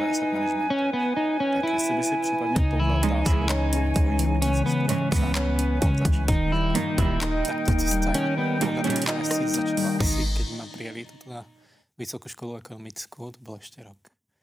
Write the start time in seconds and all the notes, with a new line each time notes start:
Already playing: E3 D#4 B4 G#5
0.70 C#4
0.93 B3
1.17 D#4
1.40 C#4
1.63 E4
2.56 C#2 C#3 D#4 C#5, kick, closed hi-hat
2.79 E3 E4
3.03 C#3 E3 G#3 D#4, closed hi-hat
3.26 C#2 C#3 E3 G#3 C#4 E4, kick, closed hi-hat
3.49 D#4 C#5, clap, closed hi-hat
3.73 C#4, closed hi-hat
3.96 C#2 G#3, kick, closed hi-hat
4.19 E3, closed hi-hat
4.42 C#3 C#4 B4, closed hi-hat
4.66 E3 B3
4.89 G#2 C#3 E3 G#3 C#4, closed hi-hat
5.12 C#2 G#2 C#3 E3 B3 C#4, kick, open hi-hat
5.35 B3 C#5, clap, closed hi-hat
5.59 C#4, closed hi-hat
5.82 C#3 G#3 C#4, kick, closed hi-hat
6.05 C#2 E3, kick, closed hi-hat
6.28 D#1 D#3 D#4 A#4 G5, kick, closed hi-hat
6.52 G3 E4
6.75 G2 A#2 D#3 A#3 D#4, closed hi-hat
6.98 D#1 A#2 D#3 G3 D#4 E4, kick, closed hi-hat
7.21 D#4 D#5, clap, closed hi-hat
7.45 closed hi-hat
7.68 D#1 A#3, kick, closed hi-hat
7.91 G3, closed hi-hat
8.14 D#3 C#4, closed hi-hat
8.38 G3 B3
8.61 A#2 D#3 G3 A#3 D#4, closed hi-hat
8.84 A#2 D#3 G3 C#4 D#4, closed hi-hat
8.90 closed hi-hat
8.96 closed hi-hat
9.02 closed hi-hat
9.07 D#4 D#5, clap, closed hi-hat
9.31 D#4, cross-stick, closed hi-hat
9.54 A#3, closed hi-hat
9.77 G3, open hi-hat
10.00 G#1 B1 G#2 D#3 G#3 B3 D#4 G#4 D#5, kick, crash